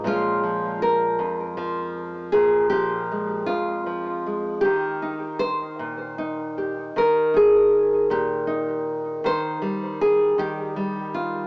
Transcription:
0, 0, Header, 1, 2, 480
1, 0, Start_track
1, 0, Tempo, 765306
1, 23, Time_signature, 6, 3, 24, 8
1, 7190, End_track
2, 0, Start_track
2, 0, Title_t, "Nylon-string guitar"
2, 0, Program_c, 0, 24
2, 26, Note_on_c, 0, 46, 78
2, 33, Note_on_c, 0, 53, 50
2, 37, Note_on_c, 0, 56, 53
2, 40, Note_on_c, 0, 61, 52
2, 44, Note_on_c, 0, 65, 101
2, 269, Note_off_c, 0, 53, 0
2, 271, Note_on_c, 0, 53, 58
2, 510, Note_off_c, 0, 65, 0
2, 515, Note_on_c, 0, 70, 90
2, 741, Note_off_c, 0, 46, 0
2, 746, Note_on_c, 0, 41, 62
2, 983, Note_off_c, 0, 53, 0
2, 985, Note_on_c, 0, 53, 70
2, 1440, Note_off_c, 0, 61, 0
2, 1454, Note_off_c, 0, 70, 0
2, 1456, Note_on_c, 0, 68, 86
2, 1462, Note_off_c, 0, 41, 0
2, 1464, Note_on_c, 0, 46, 73
2, 1689, Note_off_c, 0, 68, 0
2, 1691, Note_on_c, 0, 67, 98
2, 1706, Note_off_c, 0, 53, 0
2, 1709, Note_on_c, 0, 53, 65
2, 1945, Note_off_c, 0, 56, 0
2, 1953, Note_on_c, 0, 56, 43
2, 2170, Note_off_c, 0, 67, 0
2, 2173, Note_on_c, 0, 65, 83
2, 2183, Note_off_c, 0, 46, 0
2, 2187, Note_on_c, 0, 41, 61
2, 2421, Note_off_c, 0, 53, 0
2, 2423, Note_on_c, 0, 53, 61
2, 2666, Note_off_c, 0, 56, 0
2, 2674, Note_on_c, 0, 56, 40
2, 2891, Note_on_c, 0, 67, 90
2, 2904, Note_off_c, 0, 65, 0
2, 2910, Note_off_c, 0, 53, 0
2, 2911, Note_off_c, 0, 41, 0
2, 2913, Note_off_c, 0, 56, 0
2, 2913, Note_on_c, 0, 51, 78
2, 3151, Note_on_c, 0, 63, 61
2, 3383, Note_on_c, 0, 72, 94
2, 3633, Note_on_c, 0, 46, 60
2, 3869, Note_off_c, 0, 67, 0
2, 3875, Note_off_c, 0, 63, 0
2, 3878, Note_on_c, 0, 63, 70
2, 4126, Note_on_c, 0, 67, 44
2, 4328, Note_off_c, 0, 46, 0
2, 4353, Note_off_c, 0, 72, 0
2, 4363, Note_off_c, 0, 51, 0
2, 4366, Note_on_c, 0, 51, 69
2, 4377, Note_on_c, 0, 70, 91
2, 4600, Note_off_c, 0, 63, 0
2, 4602, Note_on_c, 0, 63, 62
2, 4616, Note_off_c, 0, 67, 0
2, 4619, Note_on_c, 0, 68, 109
2, 5080, Note_on_c, 0, 46, 57
2, 5084, Note_off_c, 0, 68, 0
2, 5085, Note_off_c, 0, 70, 0
2, 5087, Note_on_c, 0, 67, 95
2, 5310, Note_off_c, 0, 63, 0
2, 5312, Note_on_c, 0, 63, 67
2, 5766, Note_off_c, 0, 46, 0
2, 5796, Note_off_c, 0, 51, 0
2, 5796, Note_on_c, 0, 51, 72
2, 5798, Note_off_c, 0, 67, 0
2, 5808, Note_on_c, 0, 72, 105
2, 6032, Note_on_c, 0, 55, 58
2, 6277, Note_off_c, 0, 72, 0
2, 6281, Note_on_c, 0, 68, 94
2, 6507, Note_off_c, 0, 51, 0
2, 6510, Note_on_c, 0, 51, 60
2, 6512, Note_off_c, 0, 68, 0
2, 6519, Note_on_c, 0, 67, 89
2, 6743, Note_off_c, 0, 55, 0
2, 6750, Note_on_c, 0, 55, 65
2, 6989, Note_on_c, 0, 65, 72
2, 7008, Note_off_c, 0, 63, 0
2, 7190, Note_off_c, 0, 51, 0
2, 7190, Note_off_c, 0, 55, 0
2, 7190, Note_off_c, 0, 65, 0
2, 7190, Note_off_c, 0, 67, 0
2, 7190, End_track
0, 0, End_of_file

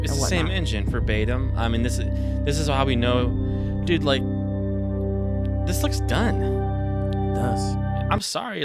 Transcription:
0, 0, Header, 1, 5, 480
1, 0, Start_track
1, 0, Tempo, 500000
1, 7856, End_track
2, 0, Start_track
2, 0, Title_t, "Ambient pad"
2, 0, Program_c, 0, 92
2, 0, Note_on_c, 0, 59, 74
2, 0, Note_on_c, 0, 68, 73
2, 0, Note_on_c, 0, 71, 83
2, 848, Note_off_c, 0, 68, 0
2, 855, Note_on_c, 0, 60, 74
2, 1313, Note_on_c, 0, 67, 67
2, 4065, Note_on_c, 0, 79, 83
2, 4152, Note_on_c, 0, 74, 81
2, 4398, Note_off_c, 0, 71, 0
2, 4403, Note_off_c, 0, 59, 0
2, 7856, Note_off_c, 0, 60, 0
2, 7856, Note_off_c, 0, 67, 0
2, 7856, Note_off_c, 0, 74, 0
2, 7856, Note_off_c, 0, 79, 0
2, 7856, End_track
3, 0, Start_track
3, 0, Title_t, "Synth drone"
3, 0, Program_c, 1, 95
3, 0, Note_on_c, 1, 63, 76
3, 827, Note_on_c, 1, 62, 70
3, 851, Note_off_c, 1, 63, 0
3, 7856, Note_off_c, 1, 62, 0
3, 7856, End_track
4, 0, Start_track
4, 0, Title_t, "Synth drone"
4, 0, Program_c, 2, 95
4, 0, Note_on_c, 2, 36, 68
4, 0, Note_on_c, 2, 43, 60
4, 7856, Note_off_c, 2, 36, 0
4, 7856, Note_off_c, 2, 43, 0
4, 7856, End_track
5, 0, Start_track
5, 0, Title_t, "Impact"
5, 0, Program_c, 3, 103
5, 839, Note_on_c, 3, 60, 66
5, 1060, Note_off_c, 3, 60, 0
5, 3060, Note_on_c, 3, 60, 48
5, 3280, Note_off_c, 3, 60, 0
5, 7856, End_track
0, 0, End_of_file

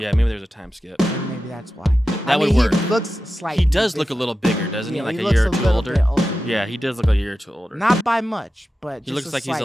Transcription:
0, 0, Header, 1, 2, 480
1, 0, Start_track
1, 0, Tempo, 431655
1, 146, Time_signature, 4, 2, 24, 8
1, 8905, End_track
2, 0, Start_track
2, 0, Title_t, "Drums"
2, 143, Note_on_c, 9, 36, 111
2, 255, Note_off_c, 9, 36, 0
2, 1106, Note_on_c, 9, 38, 109
2, 1217, Note_off_c, 9, 38, 0
2, 2066, Note_on_c, 9, 36, 120
2, 2177, Note_off_c, 9, 36, 0
2, 2308, Note_on_c, 9, 38, 58
2, 2419, Note_off_c, 9, 38, 0
2, 2786, Note_on_c, 9, 36, 101
2, 2897, Note_off_c, 9, 36, 0
2, 3028, Note_on_c, 9, 38, 111
2, 3139, Note_off_c, 9, 38, 0
2, 3985, Note_on_c, 9, 36, 119
2, 4096, Note_off_c, 9, 36, 0
2, 4946, Note_on_c, 9, 38, 114
2, 5057, Note_off_c, 9, 38, 0
2, 5903, Note_on_c, 9, 36, 119
2, 6014, Note_off_c, 9, 36, 0
2, 6145, Note_on_c, 9, 38, 59
2, 6256, Note_off_c, 9, 38, 0
2, 6280, Note_on_c, 9, 36, 60
2, 6391, Note_off_c, 9, 36, 0
2, 6623, Note_on_c, 9, 36, 102
2, 6734, Note_off_c, 9, 36, 0
2, 6864, Note_on_c, 9, 38, 112
2, 6975, Note_off_c, 9, 38, 0
2, 7823, Note_on_c, 9, 36, 116
2, 7934, Note_off_c, 9, 36, 0
2, 8784, Note_on_c, 9, 38, 113
2, 8895, Note_off_c, 9, 38, 0
2, 8905, End_track
0, 0, End_of_file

